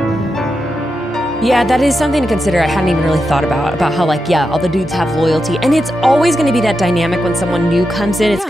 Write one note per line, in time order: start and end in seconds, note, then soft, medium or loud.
0.00 0.21 A1 medium
0.00 0.37 E2 medium
0.00 0.21 A2 medium
0.00 0.15 E3 medium
0.00 0.34 C#4 soft
0.00 0.36 C#4 medium
0.00 0.37 C#4 soft
0.00 0.33 E4 soft
0.00 0.37 E4 medium
0.00 0.14 C#5 soft
0.00 0.37 E5 medium
0.09 0.16 A2 loud
0.18 0.23 A2 loud
0.24 0.31 A2 loud
0.35 4.86 D2 medium
0.35 2.61 D2 medium
0.35 4.86 D3 medium
0.35 1.47 D3 medium
0.35 4.87 D4 medium
0.35 1.47 F4 medium
0.35 4.87 F4 medium
0.35 4.86 D5 medium
0.35 1.09 D5 medium
0.35 1.08 A5 medium
0.76 1.36 D4 soft
1.14 1.50 D5 medium
1.14 1.49 A#5 medium
1.50 2.11 F4 medium
1.50 2.64 A4 medium
1.50 2.26 D5 medium
1.50 2.60 A5 medium
1.90 2.50 F5 medium
2.28 2.88 D5 medium
2.65 3.26 A2 medium
2.65 3.75 A#4 medium
2.65 3.03 D5 medium
2.65 3.75 G5 medium
3.02 3.64 D4 medium
3.02 3.40 C5 medium
3.40 3.77 A#4 medium
3.40 4.02 D5 medium
3.79 4.38 F4 soft
3.79 4.16 A4 medium
3.79 4.87 A4 medium
3.79 4.15 F5 medium
4.15 4.52 G4 medium
4.15 4.75 F5 medium
4.53 4.90 A4 medium
4.53 4.91 D5 soft
4.90 8.41 A#1 medium
4.90 8.41 A#2 medium
4.90 7.09 A#2 medium
4.90 8.41 D4 medium
4.90 8.41 F4 medium
4.90 5.27 A#4 medium
4.90 5.98 A#4 medium
4.90 8.41 D5 medium
4.90 5.98 G5 medium
5.28 5.88 D4 soft
5.28 5.64 C5 medium
5.66 7.12 D5 medium
5.66 6.25 D5 soft
6.02 6.61 F4 medium
6.02 7.08 A#4 medium
6.02 6.38 F5 medium
6.40 6.97 F5 medium
6.75 7.12 D5 medium
7.12 7.70 F3 medium
7.12 8.20 F4 soft
7.12 8.22 A#4 medium
7.12 7.83 D5 medium
7.49 8.07 D4 medium
7.85 8.41 D5 medium
8.21 8.41 F4 medium
8.21 8.41 A#4 medium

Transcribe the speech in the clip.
Mm-hmm. Yeah, that is something to consider. I hadn't even really thought about about how like yeah, all the dudes have loyalty, and it's always going to be that dynamic when someone new comes in. It's Yeah.